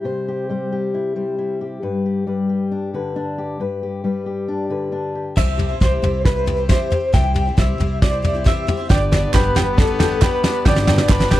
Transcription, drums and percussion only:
5.37 kick, snare, floor tom, crash
5.59 floor tom
5.81 kick, snare, floor tom
6.03 floor tom
6.25 kick, snare, floor tom
6.47 floor tom
6.69 kick, snare, floor tom
6.92 floor tom
7.14 kick, snare, floor tom
7.36 floor tom
7.58 kick, snare, floor tom
7.80 floor tom
8.02 kick, snare, floor tom
8.24 floor tom
8.46 kick, snare, floor tom
8.68 floor tom
8.90 kick, snare, floor tom
9.12 snare, floor tom
9.34 kick, snare, clap, floor tom
9.56 snare, floor tom
9.78 kick, snare, floor tom
10.00 snare, floor tom
10.22 kick, snare, clap, floor tom
10.44 snare, floor tom
10.66 kick, snare, floor tom
10.76 snare
10.87 snare, floor tom
10.98 snare
11.09 kick, snare, clap, floor tom
11.20 snare
11.31 snare, floor tom

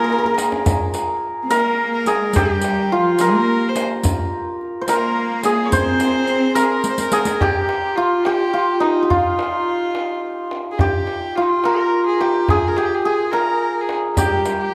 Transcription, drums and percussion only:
0.10 tombak tek
0.24 tombak ka
0.38 riq, tombak tek
0.52 tombak ka
0.66 riq, tombak dum
0.94 riq, tombak tek
1.23 tombak ka
1.50 riq, tombak tek
2.06 riq, tombak tek
2.33 riq, tombak dum
2.61 riq, tombak tek
2.92 tombak ka
3.19 riq, tombak tek
3.76 riq, tombak tek
4.03 riq, tombak dum
4.61 tombak ka
4.88 riq, tombak tek
5.43 riq, tombak tek
5.72 riq, tombak dum
6.00 riq, tombak tek
6.27 riq, tombak ka
6.56 riq, tombak tek
6.84 riq, tombak tek
6.98 riq, tombak ka
7.12 riq, tombak tek
7.25 riq, tombak ka
7.41 tombak dum
7.69 tombak tek
8.25 tombak tek
8.82 tombak tek
9.11 tombak dum
9.39 tombak tek
9.95 tombak tek
10.51 tombak tek
10.79 tombak dum
11.07 tombak tek
11.64 tombak tek
12.21 tombak tek
12.48 tombak dum
12.77 tombak tek
13.05 tombak ka
13.33 tombak tek
13.89 tombak tek
14.17 riq, tombak dum
14.45 riq, tombak tek

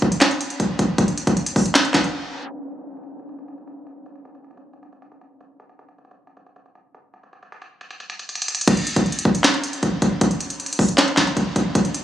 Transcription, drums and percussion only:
0.02 kick
0.12 closed hi-hat
0.21 snare, clap, closed hi-hat
0.31 closed hi-hat
0.41 closed hi-hat
0.50 closed hi-hat
0.60 kick, closed hi-hat
0.79 kick, closed hi-hat
0.98 kick, closed hi-hat
1.08 closed hi-hat
1.18 closed hi-hat
1.27 kick, closed hi-hat
1.37 closed hi-hat
1.46 closed hi-hat
1.56 kick, open hi-hat
1.66 closed hi-hat
1.75 snare, clap, closed hi-hat
1.85 closed hi-hat
1.94 kick, snare, clap, closed hi-hat
2.04 closed hi-hat
2.52 closed hi-hat
2.62 closed hi-hat
2.71 closed hi-hat
2.81 closed hi-hat
2.91 closed hi-hat
2.97 closed hi-hat
3.03 closed hi-hat
3.19 closed hi-hat
3.29 closed hi-hat
3.39 closed hi-hat
3.48 closed hi-hat
3.58 closed hi-hat
3.68 closed hi-hat
3.87 closed hi-hat
4.06 closed hi-hat
4.16 closed hi-hat
4.25 closed hi-hat
4.35 closed hi-hat
4.44 closed hi-hat
4.51 closed hi-hat
4.57 closed hi-hat
4.73 closed hi-hat
4.83 closed hi-hat
4.93 closed hi-hat
5.02 closed hi-hat
5.12 closed hi-hat
5.21 closed hi-hat
5.41 closed hi-hat
5.60 closed hi-hat
5.69 closed hi-hat
5.79 closed hi-hat
5.89 closed hi-hat
5.98 closed hi-hat
6.05 closed hi-hat
6.11 closed hi-hat
6.27 closed hi-hat
6.37 closed hi-hat
6.46 closed hi-hat
6.56 closed hi-hat
6.66 closed hi-hat
6.75 closed hi-hat
6.95 closed hi-hat
7.14 closed hi-hat
7.23 closed hi-hat
7.33 closed hi-hat
7.43 closed hi-hat
7.52 closed hi-hat
7.62 closed hi-hat
7.81 closed hi-hat
7.91 closed hi-hat
8.00 closed hi-hat
8.10 closed hi-hat
8.19 closed hi-hat
8.29 closed hi-hat
8.35 closed hi-hat
8.42 closed hi-hat
8.48 closed hi-hat
8.55 closed hi-hat
8.61 closed hi-hat
8.68 kick, closed hi-hat, crash
8.77 closed hi-hat
8.87 closed hi-hat
8.96 kick, closed hi-hat
9.06 closed hi-hat
9.12 closed hi-hat
9.19 closed hi-hat
9.25 kick
9.35 closed hi-hat
9.44 snare, clap, closed hi-hat
9.54 closed hi-hat
9.64 closed hi-hat
9.73 closed hi-hat
9.83 kick, closed hi-hat
10.02 kick, closed hi-hat
10.21 kick, closed hi-hat
10.31 closed hi-hat
10.41 closed hi-hat
10.50 closed hi-hat
10.60 closed hi-hat
10.66 closed hi-hat
10.73 closed hi-hat
10.79 kick, open hi-hat
10.89 closed hi-hat
10.98 snare, clap, closed hi-hat
11.08 closed hi-hat
11.17 kick, snare, clap, closed hi-hat
11.27 closed hi-hat
11.37 kick, closed hi-hat
11.56 kick, closed hi-hat
11.75 kick, closed hi-hat
11.85 closed hi-hat
11.94 closed hi-hat

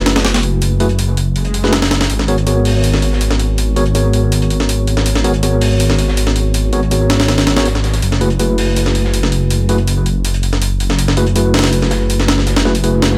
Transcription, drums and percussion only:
0.06 snare, open hi-hat, shaker
0.16 snare, open hi-hat
0.25 snare, open hi-hat, shaker
0.34 snare, open hi-hat
0.43 open hi-hat, shaker
0.61 open hi-hat, shaker
0.80 open hi-hat, shaker
0.89 closed hi-hat
0.99 open hi-hat, shaker
1.17 open hi-hat
1.36 open hi-hat, shaker
1.45 closed hi-hat
1.54 open hi-hat, shaker
1.64 snare
1.73 snare, open hi-hat, shaker
1.82 snare, open hi-hat, shaker
1.91 snare, open hi-hat
2.01 snare, open hi-hat, shaker
2.10 open hi-hat, shaker
2.19 snare
2.28 open hi-hat, shaker
2.38 closed hi-hat
2.47 open hi-hat, shaker
2.65 open hi-hat
2.84 open hi-hat, shaker
2.94 snare
3.02 open hi-hat, shaker
3.13 snare
3.21 open hi-hat, shaker
3.31 snare
3.39 open hi-hat, shaker
3.58 open hi-hat, shaker
3.76 open hi-hat, shaker
3.86 closed hi-hat
3.95 open hi-hat, shaker
4.13 open hi-hat, shaker
4.32 open hi-hat, shaker
4.42 closed hi-hat
4.50 open hi-hat, shaker
4.60 snare
4.69 open hi-hat, shaker
4.87 open hi-hat, shaker
4.97 snare
5.06 open hi-hat, shaker
5.15 snare
5.24 open hi-hat, shaker
5.34 closed hi-hat
5.43 open hi-hat, shaker
5.61 open hi-hat
5.80 open hi-hat, shaker
5.89 snare
5.98 open hi-hat, shaker
6.08 snare
6.17 open hi-hat, shaker
6.27 snare
6.36 open hi-hat, shaker
6.54 open hi-hat, shaker
6.73 open hi-hat, shaker
6.83 closed hi-hat
6.91 open hi-hat, shaker
7.10 snare, open hi-hat, shaker
7.14 snare, shaker
7.20 snare, open hi-hat
7.24 snare, shaker
7.28 snare, open hi-hat, shaker
7.38 snare, closed hi-hat, open hi-hat
7.47 snare, open hi-hat, shaker
7.57 snare, open hi-hat
7.65 snare, open hi-hat, shaker
7.75 snare, shaker
7.84 snare, open hi-hat, shaker
7.93 snare, open hi-hat, shaker
8.02 open hi-hat, shaker
8.12 snare
8.20 open hi-hat, shaker
8.30 closed hi-hat
8.39 open hi-hat, shaker
8.58 open hi-hat
8.76 open hi-hat, shaker
8.86 snare
8.94 open hi-hat, shaker
9.05 snare
9.14 open hi-hat, shaker
9.23 snare
9.32 open hi-hat, shaker
9.50 open hi-hat, shaker
9.69 open hi-hat, shaker
9.78 closed hi-hat
9.87 open hi-hat, shaker
10.06 open hi-hat, shaker
10.25 open hi-hat, shaker
10.34 closed hi-hat
10.42 open hi-hat, shaker
10.53 snare
10.62 open hi-hat, shaker
10.80 open hi-hat, shaker
10.90 snare
10.98 open hi-hat, shaker
11.08 snare
11.17 open hi-hat, shaker
11.26 closed hi-hat
11.36 open hi-hat, shaker
11.54 snare, open hi-hat
11.59 snare, open hi-hat
11.64 snare, open hi-hat
11.72 open hi-hat, shaker
11.82 snare
11.90 snare, open hi-hat, shaker
12.10 open hi-hat, shaker
12.20 snare, shaker
12.28 snare, open hi-hat
12.38 snare, shaker
12.46 snare, open hi-hat, shaker
12.56 snare, open hi-hat
12.64 snare, shaker
12.75 closed hi-hat, open hi-hat
12.84 open hi-hat, shaker
13.02 snare, open hi-hat, shaker
13.12 snare, shaker

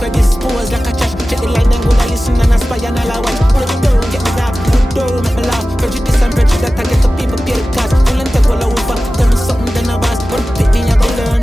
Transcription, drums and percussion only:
0.14 kick, closed hi-hat
0.23 closed hi-hat, high conga
0.32 closed hi-hat, tambourine
0.41 snare, closed hi-hat, high bongo
0.49 snare, closed hi-hat
0.59 snare
0.67 kick, closed hi-hat, tambourine, high conga
0.76 closed hi-hat
0.85 closed hi-hat
0.94 tambourine
1.02 kick, closed hi-hat, tambourine
1.12 high conga
1.20 snare, closed hi-hat
1.29 snare
1.38 closed hi-hat, tambourine
1.55 kick, closed hi-hat
1.65 closed hi-hat, high conga
1.73 snare, closed hi-hat, tambourine
1.82 snare, closed hi-hat
1.91 snare, closed hi-hat
2.00 snare
2.08 kick, open hi-hat, tambourine, high conga
2.18 closed hi-hat
2.26 closed hi-hat
2.35 tambourine, high bongo
2.44 kick, closed hi-hat, tambourine, high bongo
2.54 high conga
2.61 snare, closed hi-hat
2.70 kick, high bongo
2.79 closed hi-hat, tambourine
2.97 kick, closed hi-hat
3.06 closed hi-hat, high conga
3.14 closed hi-hat, tambourine
3.24 snare, closed hi-hat, high bongo
3.32 snare, closed hi-hat
3.41 snare
3.50 kick, closed hi-hat, tambourine, high conga
3.59 closed hi-hat
3.67 closed hi-hat
3.76 tambourine
3.85 kick, closed hi-hat, tambourine
3.94 high conga
4.02 snare, closed hi-hat
4.12 snare
4.20 closed hi-hat, tambourine
4.38 kick, closed hi-hat
4.47 closed hi-hat, high conga
4.55 snare, closed hi-hat, tambourine
4.65 snare, closed hi-hat
4.73 snare, closed hi-hat
4.83 snare
4.91 kick, open hi-hat, tambourine, high conga
5.00 closed hi-hat
5.08 closed hi-hat
5.18 tambourine, high bongo
5.26 kick, closed hi-hat, tambourine, high bongo
5.35 high conga
5.44 snare, closed hi-hat
5.53 kick, high bongo
5.61 closed hi-hat, tambourine
5.79 kick, closed hi-hat
5.88 closed hi-hat, high conga
5.96 closed hi-hat, tambourine
6.06 snare, closed hi-hat, high bongo
6.14 snare, closed hi-hat
6.23 snare
6.32 kick, closed hi-hat, tambourine, high conga
6.41 closed hi-hat
6.49 closed hi-hat
6.59 tambourine
6.67 kick, closed hi-hat, tambourine
6.76 high conga
6.85 snare, closed hi-hat
6.94 snare
7.02 closed hi-hat, tambourine
7.20 kick, closed hi-hat
7.29 closed hi-hat, high conga
7.38 snare, closed hi-hat, tambourine
7.47 snare, closed hi-hat
7.55 snare, closed hi-hat
7.64 snare
7.73 kick, open hi-hat, tambourine, high conga
7.82 closed hi-hat
7.90 closed hi-hat
8.00 tambourine, high bongo
8.08 kick, closed hi-hat, tambourine, high bongo
8.17 high conga
8.26 snare, closed hi-hat
8.35 kick, high bongo
8.44 closed hi-hat, tambourine
8.61 kick, closed hi-hat
8.71 closed hi-hat, high conga
8.79 closed hi-hat, tambourine
8.88 snare, closed hi-hat, high bongo
8.96 snare, closed hi-hat
9.06 snare
9.14 kick, closed hi-hat, tambourine, high conga
9.24 closed hi-hat
9.32 closed hi-hat
9.41 tambourine
9.49 kick, closed hi-hat, tambourine
9.59 high conga
9.67 snare, closed hi-hat
9.76 snare
9.85 closed hi-hat, tambourine
10.03 kick, closed hi-hat
10.12 closed hi-hat, tambourine, high conga
10.20 snare, closed hi-hat, tambourine
10.29 snare, closed hi-hat
10.38 snare, closed hi-hat
10.47 snare, closed hi-hat, tambourine
10.55 kick, open hi-hat, tambourine, high conga
10.65 closed hi-hat
10.73 closed hi-hat
10.82 tambourine, high bongo
10.91 kick, closed hi-hat, tambourine, high bongo
11.00 high conga
11.09 snare, closed hi-hat, high tom
11.18 kick, high tom, tambourine, high bongo
11.26 closed hi-hat, mid tom, tambourine

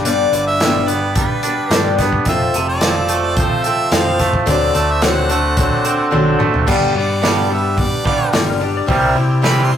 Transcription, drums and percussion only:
0.05 closed hi-hat
0.33 closed hi-hat
0.60 snare, closed hi-hat
0.88 closed hi-hat
1.15 kick, closed hi-hat
1.43 closed hi-hat
1.71 snare, closed hi-hat
1.99 kick, snare, closed hi-hat
2.13 kick
2.25 kick, closed hi-hat
2.54 closed hi-hat
2.81 snare, closed hi-hat
3.09 closed hi-hat
3.37 kick, closed hi-hat
3.64 closed hi-hat
3.92 snare, closed hi-hat
4.19 kick, snare, closed hi-hat
4.34 kick
4.47 kick, closed hi-hat
4.75 closed hi-hat
5.02 snare, closed hi-hat
5.30 closed hi-hat
5.57 kick, closed hi-hat
5.85 closed hi-hat
6.12 high tom
6.40 mid tom
6.54 floor tom
6.68 kick, crash
7.23 snare, open hi-hat
7.78 kick, open hi-hat
8.05 kick
8.33 snare, open hi-hat
8.89 kick, open hi-hat
9.44 snare, open hi-hat

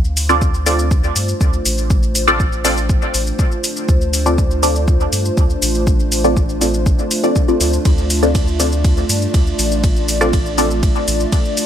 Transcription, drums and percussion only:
0.05 shaker
0.17 open hi-hat, shaker
0.29 shaker
0.42 kick, shaker
0.54 shaker
0.66 open hi-hat, shaker
0.79 shaker
0.91 kick, shaker
1.04 shaker
1.16 open hi-hat, shaker
1.28 shaker
1.41 kick, shaker
1.53 shaker
1.65 open hi-hat, shaker
1.78 shaker
1.90 kick, shaker
2.03 shaker
2.15 open hi-hat, shaker
2.28 shaker
2.40 kick, shaker
2.52 shaker
2.65 open hi-hat, shaker
2.77 shaker
2.89 kick, shaker
3.02 shaker
3.14 open hi-hat, shaker
3.27 shaker
3.39 kick, shaker
3.52 shaker
3.64 open hi-hat, shaker
3.76 shaker
3.89 kick, shaker
4.01 shaker
4.13 open hi-hat, shaker
4.26 shaker
4.38 kick, shaker
4.51 shaker
4.63 open hi-hat, shaker
4.76 shaker
4.88 kick, shaker
5.00 shaker
5.13 open hi-hat, shaker
5.25 shaker
5.37 kick, shaker
5.50 shaker
5.62 open hi-hat, shaker
5.75 shaker
5.87 kick, shaker
6.00 shaker
6.12 open hi-hat, shaker
6.24 shaker
6.37 kick, shaker
6.49 shaker
6.61 open hi-hat, shaker
6.74 shaker
6.86 kick, shaker
6.99 shaker
7.11 open hi-hat, shaker
7.24 shaker
7.36 kick, shaker
7.48 shaker
7.61 open hi-hat, shaker
7.73 shaker
7.85 kick, ride, shaker
7.98 shaker
8.10 open hi-hat, shaker
8.23 shaker
8.35 kick, ride, shaker
8.47 shaker
8.60 open hi-hat, shaker
8.72 shaker
8.85 kick, ride, shaker
8.97 shaker
9.09 open hi-hat, shaker
9.22 shaker
9.34 kick, ride, shaker
9.47 shaker
9.59 open hi-hat, shaker
9.71 shaker
9.84 kick, ride, shaker
9.96 shaker
10.08 open hi-hat, shaker
10.21 shaker
10.33 kick, ride, shaker
10.46 shaker
10.58 open hi-hat, shaker
10.71 shaker
10.83 kick, ride, shaker
10.95 shaker
11.08 open hi-hat, shaker
11.20 shaker
11.32 kick, ride, shaker
11.45 shaker
11.57 open hi-hat, shaker

